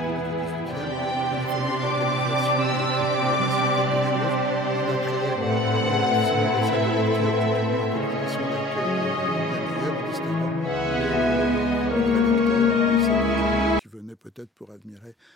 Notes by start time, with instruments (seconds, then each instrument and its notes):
Already playing: cello section E2, harp E3 G#3 E4 G#4 B4, viola section B3 E4, violin section G#4 B4
0.31 harp E4
0.69 harp C3, cello section C3, viola section C4 D4, violin section G4 D5 G5
1.09 harp C4
1.48 harp D4, violin section C6
1.86 harp D5, violin section D6
2.24 harp D4
2.61 harp C4, violin section E6
2.99 harp C3, violin section D6
3.38 harp G3
3.76 harp D4, violin section D5
4.15 harp G4, violin section C5
4.57 harp D4
4.99 harp C4
5.41 harp A2, cello section A2, viola section C4 E4, violin section A4 B4 F#5
5.83 harp C4
6.25 harp E4
6.66 harp B4, violin section E5
7.08 harp E4
7.51 harp C4
7.94 harp C#3, cello section C#3, viola section C#4 D#5, violin section G#4 C#5
8.39 harp C#4
8.83 cello section F#3, clarinet F#4, harp D#5
9.26 cello section C#3 E3, clarinet E4, harp G#4
9.73 cello section D#3
10.20 cello section E3, harp C#4
10.46 harp C#3
10.51 harp C#4
10.55 harp E4
10.60 harp G#4
10.65 double bass section C#2, viola section G#3, cello section B3, clarinet B4, violin section E5 F#5 G#5
11.08 violin section E5
11.48 violin section D#5
11.88 viola section A#3, cello section A#3, clarinet A#4, violin section C#5 C#6
12.28 viola section C#4, violin section C#5
12.69 viola section C#4, violin section D#5
13.08 cello section G#3, viola section E4, clarinet G#4, violin section E5 G#5